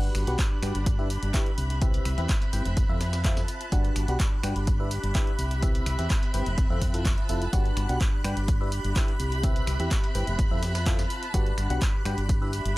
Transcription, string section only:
Already playing: D4
0.00 G4 B5
1.22 E5
1.82 C4
3.01 F4
3.20 A5
3.72 D4
3.95 G4
4.15 B5
5.00 E5
5.62 C4
6.74 F4
7.01 A5
7.53 D4
7.70 G4
7.96 B5
8.78 E5
9.43 C4
10.77 F4
10.82 A5
11.34 D4
11.46 G4
11.77 B5
12.41 E5

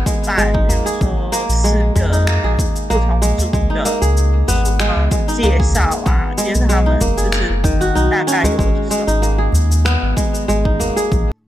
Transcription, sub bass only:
0.37 G#1
1.01 A#1
1.49 A#1
1.96 F2
2.44 A#1
2.90 A#1
3.53 C#2
4.02 C#2
4.48 G#1
4.96 C#2
5.43 C#2
6.06 B1
6.55 B1
7.01 F#1
7.49 F#1
7.96 B1
8.59 G#1
9.07 G#1
9.54 D#2
10.02 G#1
10.49 G#1
11.12 A#1

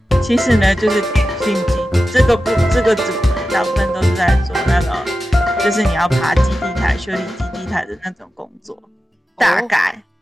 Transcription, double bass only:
0.12 F1
0.50 F1
1.92 F2
2.19 F1
2.57 F1
4.01 F2
4.28 C2
4.67 C2
6.10 C3
6.36 C2
6.76 C2
7.66 E2
7.92 D2
8.18 C2

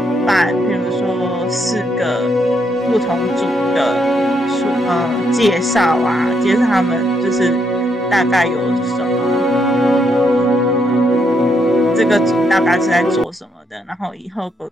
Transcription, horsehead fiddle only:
Already playing: D4
2.83 B3
3.30 C#4
4.75 B3
5.22 B3
9.18 C#4
11.14 E4
13.05 G4
13.11 F#4

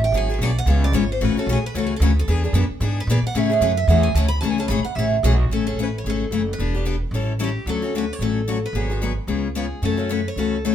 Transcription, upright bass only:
Already playing: A1
0.12 G#1
0.38 B1
0.66 C#2
0.92 G#1
1.21 A1
1.35 muted upright bass stroke
1.46 B1
1.75 C#2
2.00 D2
2.28 E2
2.53 F#2
2.70 muted upright bass stroke
2.80 G#2
3.07 A#2
3.22 muted upright bass stroke
3.35 A2
3.61 F#2
3.88 E2
4.14 D2
4.42 C#2
4.68 G#1
4.83 muted upright bass stroke
4.96 A1
5.23 B1
5.50 A1
5.77 A1
6.04 G#1
6.31 F#1
6.58 E1
7.11 A1
7.66 D2
8.19 A1
8.73 G#1
9.27 C#2
9.82 F#2
10.36 C#2

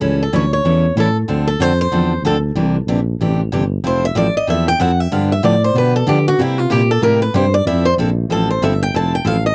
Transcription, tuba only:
0.01 C#2
0.33 D2
0.64 E2
0.96 A2
1.29 D2
1.60 F2
1.92 E2
2.22 D2
2.55 C2
2.87 A#1
3.20 A1
3.53 G1
3.84 F1
4.15 A1
4.34 A1
4.48 E2
4.79 F2
5.12 G2
5.43 A2
5.74 B2
6.07 D3
6.38 C3
6.70 A#2
7.02 A2
7.34 G2
7.66 F2
7.97 A#1
8.29 A1
8.61 G1
8.93 F1
9.25 A1

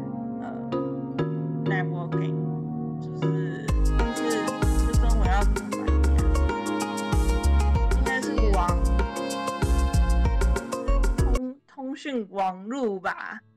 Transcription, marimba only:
0.72 C#4 F4 A#4 C5
1.18 D#3 C#4 F4 F#4 A#4
1.66 D#3 C#4 F4 F#4 A#4
2.12 D#3 C#4 F4 F#4 A#4
3.22 D#3 C#4 F4 F#4 A#4
3.68 C4 D#4 G#4 A#4
4.16 C4 D#4 G#4 A#4
4.62 C4 D#4 G#4 A#4
5.72 C4 D#4 G#4 A#4
5.87 D#4 F4 G#4 A#4
6.18 D#4 F4 G#4 A#4
6.66 D#4 F4 G#4 A#4
7.12 D#4 F4 G#4 A#4
8.22 D#4 F4 G#4 A#4
8.68 C#4 F4 A#4 C5
9.16 C#4 F4 A#4 C5
9.62 C#4 F4 A#4 C5
10.72 C#4 F4 A#4 C5
11.18 C#4 F4 F#4 A#4

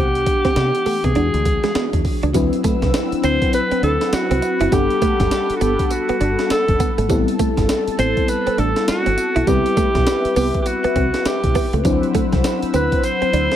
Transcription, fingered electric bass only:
Already playing: C2
0.56 C3
0.86 muted fingered electric bass stroke
1.04 C3
1.16 E2
1.34 D2
1.75 muted fingered electric bass stroke
1.93 E2
2.23 C#2
2.35 D2
2.83 C2
3.12 muted fingered electric bass stroke
3.24 D2
3.72 muted fingered electric bass stroke
3.83 D2
4.13 muted fingered electric bass stroke
4.31 C2
4.61 F#1
4.72 G1
5.20 F#1
5.50 muted fingered electric bass stroke
5.61 G1
6.09 muted fingered electric bass stroke
6.21 G1
6.50 muted fingered electric bass stroke
6.68 F#1
6.98 G#1
7.10 A1
7.58 G1
7.87 muted fingered electric bass stroke
7.99 A1
8.47 muted fingered electric bass stroke
8.59 A1
8.88 muted fingered electric bass stroke
9.07 G1
9.36 B1
9.47 C2
9.95 B1
10.25 muted fingered electric bass stroke
10.36 C2
10.84 muted fingered electric bass stroke
10.96 C2
11.25 muted fingered electric bass stroke
11.44 B1
11.73 C#2
11.85 D2
12.33 C2
12.63 muted fingered electric bass stroke
12.74 D2
13.22 muted fingered electric bass stroke
13.33 D2

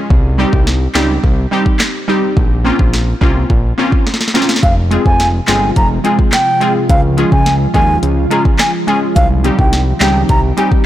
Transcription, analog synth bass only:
0.10 C2
0.53 C2
0.95 C#2
1.24 C2
2.37 A#1
2.79 A#1
3.21 C2
3.50 A#1
4.63 F1
5.06 F1
5.48 G1
5.76 F1
6.90 C#2
7.32 C#2
7.74 D#2
8.03 C#2
9.16 C2
9.59 C2
10.01 C#2
10.29 C2

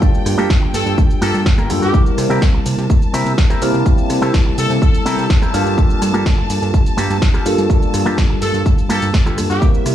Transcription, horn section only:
0.74 A4
1.22 A4
1.82 G4
4.58 A4
4.82 A4
8.42 A4
8.90 A4
9.50 G4

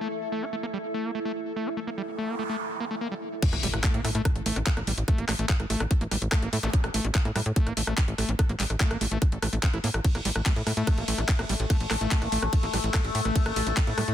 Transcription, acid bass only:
0.01 A3
0.32 A3
0.42 E4
0.53 A3
0.63 A#3
0.73 G3
0.94 A3
1.05 A#3
1.15 A3
1.25 A3
1.56 A3
1.67 E4
1.77 A3
1.87 A#3
1.98 G3
2.18 A3
2.29 A#3
2.39 A3
2.49 A3
2.80 A#3
2.91 A3
3.01 A#3
3.11 G3
3.42 A3
3.53 A#3
3.63 G3
3.84 A3
3.94 A#3
4.05 A3
4.15 A3
4.46 A3
4.56 E4
4.67 A3
4.77 A#3
4.87 G3
5.08 A3
5.18 A#3
5.29 A3
5.39 A3
5.70 A3
5.80 E4
5.91 A3
6.01 A#3
6.11 G3
6.32 A3
6.42 A#3
6.53 A3
6.63 A3
6.94 A3
7.05 E4
7.15 A3
7.25 A#3
7.36 G3
7.56 A3
7.67 A#3
7.77 A3
7.87 A3
8.18 A3
8.29 E4
8.39 A3
8.49 A#3
8.60 G3
8.80 A3
8.91 A#3
9.01 A3
9.11 A3
9.42 A3
9.53 A3
9.63 C4
9.73 E4
9.84 A#3
10.04 A3
10.15 A#3
10.25 G3
10.46 A3
10.67 A3
10.77 A3
10.98 A#3
11.08 A3
11.18 E4
11.29 A3
11.39 A#3
11.49 G3
11.70 A3
11.91 A3
12.01 A3
12.22 A#3
12.32 A3
12.43 E4
12.53 A3
12.63 A#3
12.74 G3
12.94 A3
13.15 A3
13.25 A3
13.46 A#3
13.56 A3
13.67 E4
13.77 A3
13.87 A#3
13.98 G3

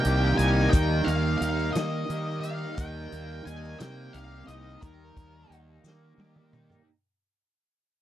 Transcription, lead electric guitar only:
Already playing: G5
0.38 G#5
0.70 G5
1.04 F5
1.38 F5
1.73 D#5
2.40 F5
2.75 G5
3.45 G#5
3.80 G5
4.13 F5
4.47 D#5
4.81 A#4

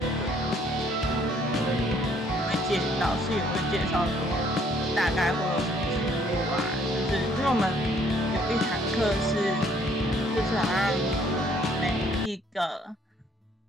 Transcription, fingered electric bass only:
Already playing: D1
0.27 D1
0.64 D1
1.03 D1
1.53 A1
1.91 C2
2.29 A1
2.67 C2
3.05 F#1
3.56 D1
3.94 D1
4.31 D1
4.70 D1
5.07 D1
5.59 A1
5.95 C2
6.33 A1
6.72 C2
7.09 F#1
7.60 D1
7.98 D1
8.36 D1
8.73 D1
9.12 D1
9.61 A1
10.00 C2
10.38 A1
10.75 C2
11.13 F#1
11.65 D1
12.02 D1

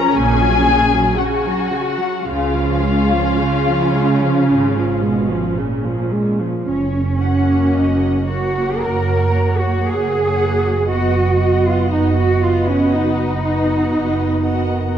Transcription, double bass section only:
0.14 A#1
2.28 C#2
4.49 G#1
6.67 F#1
7.75 F#1
8.80 F#1
9.84 F#1
10.87 F#1
11.91 F#1
12.93 F#1
13.93 F#1

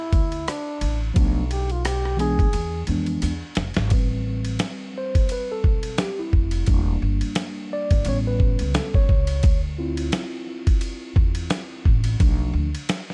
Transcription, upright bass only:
0.13 D2
0.81 A1
1.16 B1
2.39 D2
2.54 E2
2.88 F2
3.23 E2
3.57 F1
3.77 G#1
3.91 A1
5.64 B1
6.33 F1
6.68 E1
7.02 G1
7.91 G1
8.06 A1
8.61 C#2
9.09 C#2
9.44 D2
11.16 E2
11.86 A1
12.20 B1
12.53 D2

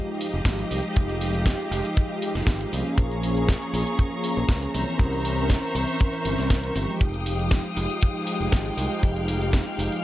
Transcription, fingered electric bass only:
0.34 F1
0.45 G#1
0.71 C2
0.97 F1
1.71 F1
2.35 F1
2.46 G#1
2.73 C2
2.98 A#1
3.73 A#1
4.37 A#1
4.48 C#2
4.75 C2
4.99 C2
5.75 C2
6.25 G1
6.39 C2
6.76 G1
7.01 F1
7.77 F1
8.40 F1
8.53 G#1
8.77 C2
9.03 F1
9.78 F1

